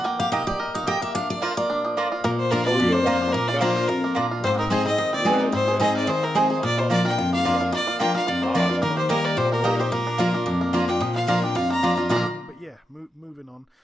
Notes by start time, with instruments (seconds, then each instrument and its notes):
Already playing: five-string banjo A#4
0.04 five-string banjo A#3, steel-string acoustic guitar G5
0.19 five-string banjo G4, steel-string acoustic guitar F5
0.32 mandolin A#3 G4 D#5 A#5, five-string banjo D#4, steel-string acoustic guitar D#5
0.47 five-string banjo G4, steel-string acoustic guitar D5
0.60 five-string banjo A#4, steel-string acoustic guitar D#5
0.74 five-string banjo D#4, steel-string acoustic guitar F5
0.87 mandolin A#3 G4 D#5 A#5, five-string banjo G4, steel-string acoustic guitar G5
1.01 five-string banjo A#3, steel-string acoustic guitar E5
1.15 five-string banjo D4, steel-string acoustic guitar F5
1.30 steel-string acoustic guitar D5
1.42 mandolin A#3 F4 D5 A#5, five-string banjo F4, steel-string acoustic guitar C5
1.57 five-string banjo A#3, steel-string acoustic guitar D5
1.70 five-string banjo D4
1.85 five-string banjo F3
1.97 mandolin A#3 F4 D5 A#5, five-string banjo A#3
2.12 five-string banjo F4
2.24 steel-string acoustic guitar A#2, five-string banjo A#3, fiddle A#4
2.39 fiddle C5
2.51 steel-string acoustic guitar F3 A#3 D4 F4, mandolin A#3 F4 D5 A#5, five-string banjo F4, fiddle A#4
2.65 five-string banjo A#3, steel-string acoustic guitar D4 F4, fiddle D5
2.79 steel-string acoustic guitar F2, five-string banjo D4
2.92 five-string banjo A#3, fiddle C5
3.06 steel-string acoustic guitar F3 A#3 D4 F4, mandolin A#3 F4 D5 A#5, five-string banjo F4
3.22 five-string banjo D4
3.32 steel-string acoustic guitar A#2, five-string banjo A#3, fiddle A#4
3.48 five-string banjo F4, fiddle D5
3.60 steel-string acoustic guitar F3 A#3 D4 F4, mandolin A#3 F4 D5 A#5, five-string banjo A#3, fiddle C5
3.76 five-string banjo A#4
3.88 steel-string acoustic guitar F2, five-string banjo F4, fiddle A#4
4.04 five-string banjo A#3
4.15 steel-string acoustic guitar A#2, mandolin A#3 F4 D5 A#5, five-string banjo D4
4.31 five-string banjo F4
4.44 steel-string acoustic guitar G#2, five-string banjo C4, fiddle C5
4.59 five-string banjo D#4, fiddle A#4
4.70 steel-string acoustic guitar G#3 C4 D#4 G#4, mandolin C4 G#4 D#5 G#5, five-string banjo G#4, fiddle C5
4.85 five-string banjo C4, steel-string acoustic guitar D#4 G#4, fiddle D#5
4.98 steel-string acoustic guitar D#3, five-string banjo D#4
5.13 five-string banjo C4, fiddle D5
5.25 steel-string acoustic guitar G#3 C4 D#4 G#4, mandolin C4 G#4 D#5 G#5, five-string banjo G#4
5.41 five-string banjo D#4
5.52 steel-string acoustic guitar G#2, five-string banjo C4, fiddle C5
5.68 five-string banjo G#4
5.80 steel-string acoustic guitar G#3 C4 D#4 G#4, mandolin C4 G#4 D#5 G#5, five-string banjo C4, fiddle D#5
5.95 five-string banjo A#4, fiddle D5
6.07 steel-string acoustic guitar D#3, five-string banjo G#4, fiddle C5
6.23 five-string banjo C4, fiddle A#4
6.35 steel-string acoustic guitar G#3 C4 D#4 G#4, mandolin C4 G#4 D#5 G#5, five-string banjo D#4, fiddle C5
6.50 steel-string acoustic guitar D#4 G#4, five-string banjo G#4
6.63 steel-string acoustic guitar A#2, five-string banjo A#3, fiddle D5
6.78 five-string banjo F4, fiddle C5
6.90 steel-string acoustic guitar F3 A#3 D4 F4, mandolin A#3 F4 D5 A#5, five-string banjo A#3, fiddle D5
7.05 steel-string acoustic guitar D4 F4, five-string banjo A#4, fiddle G5
7.18 steel-string acoustic guitar F2, five-string banjo F4
7.33 five-string banjo A#3, fiddle F5
7.44 steel-string acoustic guitar F3 A#3 D4 F4, mandolin A#3 F4 D5 A#5, five-string banjo D4
7.60 five-string banjo F4
7.72 steel-string acoustic guitar A#2, five-string banjo A#3, fiddle D5
7.87 five-string banjo F4
7.99 steel-string acoustic guitar F3 A#3 D4 F4, mandolin A#3 F4 D5 A#5, five-string banjo A#3, fiddle G5
8.14 steel-string acoustic guitar D4 F4, five-string banjo A#4, fiddle F5
8.27 steel-string acoustic guitar F2, five-string banjo F4, fiddle D5
8.42 five-string banjo A#3, fiddle C5
8.54 steel-string acoustic guitar F3 A#3 D4 F4, mandolin A#3 F4 D5 A#5, five-string banjo D4, fiddle D5
8.69 steel-string acoustic guitar D4 F4, five-string banjo F4
8.82 steel-string acoustic guitar D#3, five-string banjo A#3, fiddle A#4
8.97 five-string banjo G4, fiddle C5
9.09 steel-string acoustic guitar G3 A#3 D#4 G4, mandolin A#3 G4 D#5 A#5, five-string banjo A#3, fiddle A#4
9.24 five-string banjo A#4, fiddle D5
9.37 steel-string acoustic guitar A#2, five-string banjo G4, fiddle C5
9.52 five-string banjo A#3, fiddle A#4
9.64 steel-string acoustic guitar G3 A#3 D#4 G4, mandolin A#3 G4 D#5 A#5, five-string banjo D#4
9.79 steel-string acoustic guitar D#4 G4, five-string banjo G4, fiddle C5
9.92 steel-string acoustic guitar A#2, five-string banjo A#3, fiddle A#4
10.07 five-string banjo D4
10.18 steel-string acoustic guitar F3 A#3 D4 F4, mandolin A#3 F4 D5 A#5, five-string banjo F4
10.33 five-string banjo A#3, steel-string acoustic guitar D4 F4
10.46 steel-string acoustic guitar F2, five-string banjo D4
10.61 five-string banjo A#3
10.73 steel-string acoustic guitar F3 A#3 D4 F4, mandolin A#3 F4 D5 A#5, five-string banjo F4
10.88 five-string banjo D4, steel-string acoustic guitar D4 F4, fiddle G5
11.00 steel-string acoustic guitar A#2, five-string banjo F3
11.16 five-string banjo F4, fiddle F5
11.27 steel-string acoustic guitar F3 A#3 D4 F4, mandolin A#3 F4 D5 A#5, five-string banjo A#4, fiddle F5
11.42 steel-string acoustic guitar D4 F4, five-string banjo D4, fiddle G5
11.55 steel-string acoustic guitar F2, five-string banjo F4, fiddle F5
11.70 five-string banjo A#3, fiddle A#5
11.83 steel-string acoustic guitar F3 A#3 D4 F4, mandolin A#3 F4 D5 A#5, five-string banjo D4
11.97 steel-string acoustic guitar D4 F4, five-string banjo F4
12.09 steel-string acoustic guitar A#2 F3 A#3 D4 F4, mandolin A#3 F4 D5 A#5, five-string banjo A#3 D4, fiddle A#5
12.14 five-string banjo F4 A#4